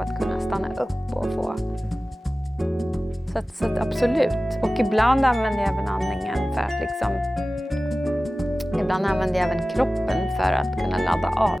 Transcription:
Already playing: A1 F#4 F#5
0.07 high conga, maracas
0.20 F1 A3 E4 F#4 G#4 C5, maracas
0.29 C#5
0.41 maracas
0.55 low conga, maracas
0.75 muted fingered electric bass stroke, maracas
0.89 F#1, maracas
1.09 high conga, maracas
1.22 A3 E4 F#4 G#4 C#5, maracas
1.43 muted fingered electric bass stroke, maracas
1.57 A1, maracas
1.78 maracas
1.91 low conga, maracas
2.11 muted fingered electric bass stroke, maracas
2.25 C#2, maracas
2.45 maracas
2.58 E2 A3 E4 F#4 G#4 C#5, maracas
2.80 high conga, maracas
2.93 F1, low conga, maracas
3.14 maracas
3.28 low conga, maracas
3.48 muted fingered electric bass stroke, maracas
3.60 F#1 E3 A3 D#4 F#4 G#4 C#5 D#5, maracas
3.82 maracas
3.95 E4 E5, maracas
4.16 muted fingered electric bass stroke, maracas
4.30 G#1, maracas
4.51 maracas
4.63 A3 E4 F#4 G#4 E5 F#5, low conga, maracas
4.84 muted fingered electric bass stroke, maracas
4.92 G4 G5
4.98 B1 G#4 G#5, maracas
5.18 high conga, maracas
5.32 A4 A5, maracas
5.52 high conga, maracas
5.66 C2, low conga, maracas
5.86 maracas
6.00 F#4 F#5, low conga, maracas
6.21 muted fingered electric bass stroke, maracas
6.33 C#2 B3 D4 F4 G#4 C#5 G#5, maracas
6.55 maracas
6.68 F4 F5, maracas
6.89 muted fingered electric bass stroke, maracas
7.03 B1, maracas
7.24 maracas
7.36 C#4 C#5, low conga, maracas
7.57 muted fingered electric bass stroke, maracas
7.70 D2 D4 D5, maracas
7.91 high conga, maracas
8.04 B3 D4 F4 G#4 D5, maracas
8.25 muted fingered electric bass stroke, high conga, maracas
8.39 F1, low conga, maracas
8.59 maracas
8.72 E3 A3 F#4 G#4 B4, low conga, maracas
8.81 C#5
8.94 maracas
9.07 F#1 D#4 D#5, maracas
9.27 maracas
9.41 E4 E5, maracas
9.61 muted fingered electric bass stroke, maracas
9.74 A1 A3 E4 F#4 G#4 C#5, maracas
9.96 maracas
10.09 B1 F#4 F#5, low conga, maracas
10.30 maracas
10.44 C#2, maracas
10.64 high conga, maracas
10.76 F#1 A3 E4 F#4 G#4 A4 C#5 G#5, maracas
10.97 A4 A5, high conga, maracas
11.12 F1, low conga, maracas
11.32 maracas
11.46 F#4 F#5, low conga, maracas

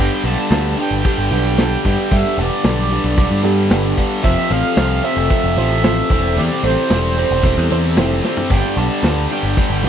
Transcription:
Already playing: G2 D3 G3 B3 D4 G4
0.00 G2 D3 G3 D4 G4 B4 G5
0.23 B1 G2 D3 G3 B3 D4 G4 B4 A5, crash
0.50 D2 G2 D3 G3 B3 D4 G4 B4, snare, crash
0.65 snare
0.71 A5
0.76 G2 D3 G3 B3 D4 G4 B4, crash
0.81 G5
0.91 G1
1.03 G2 D3 G3 B3 D4 G4 A4, kick, crash
1.18 G1
1.30 B1 G2 D3 G3 B3 D4 G4 B4, crash
1.57 G2 D3 G3 B3 D4 G4 A4, snare, crash
1.83 G2 D3 G3 B3 D4 G4 B4, kick, crash
2.10 G2 D3 G3 B3 D4 G4 B4 E5, kick, crash
2.25 snare
2.36 E1 G2 D3 G3 B3 D4 G4 B4 D5, crash
2.63 B1 G2 D3 G3 B3 D4 G4 B4, snare, crash
2.89 G2 D3 G3 B3 D4 G4 B4, crash
3.04 B1
3.16 G2 D3 G3 B3 D4 G4 A4, kick, crash
3.31 G2
3.42 G2 D3 G3 B3 D4 G4 A4, crash
3.68 G1 G2 D3 G3 B3 D4 G4 B4, snare, crash
3.95 G2 D3 G3 B3 D4 G4 B4, kick, crash
4.22 F1 F2 C3 F3 C4 F4 A4 C5 E5, kick, crash
4.37 snare
4.49 A1 F2 C3 F3 C4 F4 A4 C5 F5, crash
4.75 C2 F2 C3 F3 C4 F4 A4 C5, snare, crash
5.02 F2 C3 F3 C4 F4 A4 C5 E5, crash
5.17 F1
5.30 F2 C3 F3 C4 F4 A4 C5, kick, crash
5.44 F1
5.56 A1 F2 C3 F3 C4 F4 A4 C5, crash
5.84 F2 C3 F3 C4 F4 A4 C5, snare, crash
6.10 E1 C3 G3 C4 E4 A4 C5, kick, crash
6.36 E2 C3 E3 G3 C4 E4 A4 D5, crash
6.51 snare
6.62 A1 C3 G3 C4 E4 A4 C5, crash
6.90 E1 C3 E3 G3 C4 E4 A4 C5, snare, crash
7.04 snare
7.16 C3 G3 C4 E4 A4 C5, crash
7.31 E1
7.43 C3 G3 C4 E4 A4 C5, kick, crash
7.58 E2
7.69 E2 C3 G3 C4 E4 A4 C5, crash
7.95 F1 C3 E3 G3 C4 E4 A4 C5, snare, crash
8.23 C3 G3 C4 E4 A4 C5, snare
8.37 floor tom
8.49 G1 G2 D3 G3 B3 D4 G4 B4 G5, kick, splash, crash
8.65 snare
8.76 B1 G2 D3 G3 B3 D4 G4 B4 A5, crash
9.02 D2 G2 D3 G3 B3 D4 G4 B4, snare, crash
9.30 G2 D3 G3 B3 D4 G4 B4 G5, crash
9.43 G1
9.56 G2 D3 G3 B3 D4 G4 B4, kick, crash
9.70 G1
9.82 B1 G2 D3 G3 B3 D4 G4 B4, crash

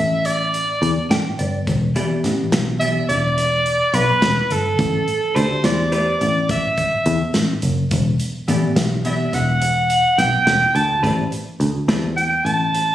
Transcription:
Already playing: A1 E5
0.25 D5, closed hi-hat
0.54 closed hi-hat
0.82 E2, closed hi-hat
1.10 A1 G5, snare, closed hi-hat
1.39 G1 D5, closed hi-hat
1.67 E1, kick, closed hi-hat
1.96 E3 B3 G4 D5, closed hi-hat
2.24 A1, snare, closed hi-hat
2.52 B1, snare, closed hi-hat
2.80 E3 B3 G4 D5 E5, closed hi-hat
3.09 E1 D5, closed hi-hat
3.38 closed hi-hat
3.66 closed hi-hat
3.94 B1 B4, closed hi-hat
4.22 E1, snare, closed hi-hat
4.50 G1 A4, closed hi-hat
4.79 A1, kick, closed hi-hat
5.08 closed hi-hat
5.35 D2 A3 G4 B4 C5 D5, closed hi-hat
5.64 E2 D5, snare, closed hi-hat
5.92 A3 G4 B4 C5 D5, closed hi-hat
6.21 A1, closed hi-hat
6.49 E5, kick, closed hi-hat
6.77 kick, closed hi-hat
7.06 E2, closed hi-hat
7.34 A1, snare, closed hi-hat
7.62 F#1, closed hi-hat
7.91 E1, kick, closed hi-hat
8.20 closed hi-hat
8.48 A1 E3 B3 G4 D5, closed hi-hat
8.76 B1, snare, closed hi-hat
9.05 E3 B3 G4 D5 E5, closed hi-hat
9.33 E1 F#5, snare, closed hi-hat
9.62 closed hi-hat
9.90 closed hi-hat
10.18 B1 G5, snare, closed hi-hat
10.47 E1, snare, closed hi-hat
10.75 D2 A5, closed hi-hat
11.03 A1 A3 G4 B4 C5 D5, kick, closed hi-hat
11.32 closed hi-hat
11.60 D2, closed hi-hat
11.88 E2 A3 G4 B4 C5 D5, snare, closed hi-hat
12.17 G5, closed hi-hat
12.45 A1 A5, closed hi-hat
12.75 closed hi-hat

